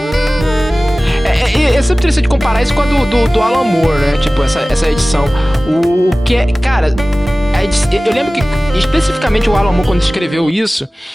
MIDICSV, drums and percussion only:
0, 0, Header, 1, 2, 480
1, 0, Start_track
1, 0, Key_signature, -2, "major"
1, 0, Tempo, 571429
1, 1301, Time_signature, 4, 2, 24, 8
1, 8825, End_track
2, 0, Start_track
2, 0, Title_t, "Cajon"
2, 102, Note_on_c, 9, 36, 72
2, 103, Note_on_c, 9, 38, 92
2, 186, Note_off_c, 9, 36, 0
2, 187, Note_off_c, 9, 38, 0
2, 226, Note_on_c, 9, 38, 96
2, 310, Note_off_c, 9, 38, 0
2, 341, Note_on_c, 9, 38, 61
2, 343, Note_on_c, 9, 36, 89
2, 425, Note_off_c, 9, 38, 0
2, 427, Note_off_c, 9, 36, 0
2, 501, Note_on_c, 9, 38, 68
2, 585, Note_off_c, 9, 38, 0
2, 713, Note_on_c, 9, 38, 33
2, 741, Note_off_c, 9, 38, 0
2, 741, Note_on_c, 9, 38, 69
2, 823, Note_on_c, 9, 36, 90
2, 825, Note_off_c, 9, 38, 0
2, 901, Note_off_c, 9, 36, 0
2, 901, Note_on_c, 9, 36, 73
2, 985, Note_off_c, 9, 36, 0
2, 1061, Note_on_c, 9, 38, 88
2, 1141, Note_on_c, 9, 36, 105
2, 1145, Note_off_c, 9, 38, 0
2, 1186, Note_on_c, 9, 38, 41
2, 1221, Note_off_c, 9, 38, 0
2, 1221, Note_on_c, 9, 38, 96
2, 1225, Note_off_c, 9, 36, 0
2, 1301, Note_on_c, 9, 36, 127
2, 1305, Note_off_c, 9, 38, 0
2, 1385, Note_off_c, 9, 36, 0
2, 1424, Note_on_c, 9, 36, 101
2, 1508, Note_off_c, 9, 36, 0
2, 1665, Note_on_c, 9, 38, 127
2, 1749, Note_off_c, 9, 38, 0
2, 1782, Note_on_c, 9, 38, 48
2, 1866, Note_off_c, 9, 38, 0
2, 2023, Note_on_c, 9, 38, 90
2, 2107, Note_off_c, 9, 38, 0
2, 2146, Note_on_c, 9, 38, 97
2, 2230, Note_off_c, 9, 38, 0
2, 2263, Note_on_c, 9, 36, 95
2, 2347, Note_off_c, 9, 36, 0
2, 2501, Note_on_c, 9, 36, 94
2, 2585, Note_off_c, 9, 36, 0
2, 2736, Note_on_c, 9, 38, 100
2, 2743, Note_on_c, 9, 36, 91
2, 2820, Note_off_c, 9, 38, 0
2, 2827, Note_off_c, 9, 36, 0
2, 2978, Note_on_c, 9, 38, 97
2, 3062, Note_off_c, 9, 38, 0
2, 3105, Note_on_c, 9, 38, 41
2, 3189, Note_off_c, 9, 38, 0
2, 3221, Note_on_c, 9, 36, 127
2, 3305, Note_off_c, 9, 36, 0
2, 3343, Note_on_c, 9, 36, 103
2, 3427, Note_off_c, 9, 36, 0
2, 3585, Note_on_c, 9, 38, 122
2, 3669, Note_off_c, 9, 38, 0
2, 3701, Note_on_c, 9, 38, 49
2, 3785, Note_off_c, 9, 38, 0
2, 3943, Note_on_c, 9, 38, 90
2, 4027, Note_off_c, 9, 38, 0
2, 4067, Note_on_c, 9, 38, 95
2, 4151, Note_off_c, 9, 38, 0
2, 4184, Note_on_c, 9, 36, 98
2, 4268, Note_off_c, 9, 36, 0
2, 4421, Note_on_c, 9, 36, 92
2, 4505, Note_off_c, 9, 36, 0
2, 4553, Note_on_c, 9, 38, 35
2, 4637, Note_off_c, 9, 38, 0
2, 4657, Note_on_c, 9, 38, 101
2, 4663, Note_on_c, 9, 36, 91
2, 4741, Note_off_c, 9, 38, 0
2, 4747, Note_off_c, 9, 36, 0
2, 4899, Note_on_c, 9, 38, 94
2, 4983, Note_off_c, 9, 38, 0
2, 5026, Note_on_c, 9, 38, 43
2, 5110, Note_off_c, 9, 38, 0
2, 5142, Note_on_c, 9, 36, 127
2, 5226, Note_off_c, 9, 36, 0
2, 5264, Note_on_c, 9, 36, 101
2, 5348, Note_off_c, 9, 36, 0
2, 5505, Note_on_c, 9, 38, 126
2, 5589, Note_off_c, 9, 38, 0
2, 5622, Note_on_c, 9, 38, 50
2, 5706, Note_off_c, 9, 38, 0
2, 5864, Note_on_c, 9, 38, 91
2, 5948, Note_off_c, 9, 38, 0
2, 5987, Note_on_c, 9, 38, 98
2, 6071, Note_off_c, 9, 38, 0
2, 6104, Note_on_c, 9, 36, 97
2, 6188, Note_off_c, 9, 36, 0
2, 6342, Note_on_c, 9, 36, 98
2, 6426, Note_off_c, 9, 36, 0
2, 6473, Note_on_c, 9, 38, 35
2, 6557, Note_off_c, 9, 38, 0
2, 6577, Note_on_c, 9, 38, 93
2, 6583, Note_on_c, 9, 36, 93
2, 6661, Note_off_c, 9, 38, 0
2, 6667, Note_off_c, 9, 36, 0
2, 6819, Note_on_c, 9, 38, 99
2, 6903, Note_off_c, 9, 38, 0
2, 6947, Note_on_c, 9, 38, 40
2, 7031, Note_off_c, 9, 38, 0
2, 7062, Note_on_c, 9, 36, 127
2, 7146, Note_off_c, 9, 36, 0
2, 7185, Note_on_c, 9, 36, 104
2, 7269, Note_off_c, 9, 36, 0
2, 7425, Note_on_c, 9, 38, 127
2, 7509, Note_off_c, 9, 38, 0
2, 7783, Note_on_c, 9, 36, 71
2, 7784, Note_on_c, 9, 38, 94
2, 7867, Note_off_c, 9, 36, 0
2, 7868, Note_off_c, 9, 38, 0
2, 7906, Note_on_c, 9, 38, 100
2, 7990, Note_off_c, 9, 38, 0
2, 8023, Note_on_c, 9, 36, 91
2, 8107, Note_off_c, 9, 36, 0
2, 8261, Note_on_c, 9, 36, 94
2, 8345, Note_off_c, 9, 36, 0
2, 8393, Note_on_c, 9, 38, 34
2, 8477, Note_off_c, 9, 38, 0
2, 8825, End_track
0, 0, End_of_file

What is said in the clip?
Ah. É, é, é sempre interessante comparar isso com a do, do, do Alan Moore, né? Tipo, essa, essa edição. O que é. Cara eu lembro que especificamente o Alan Moore, quando escreveu isso,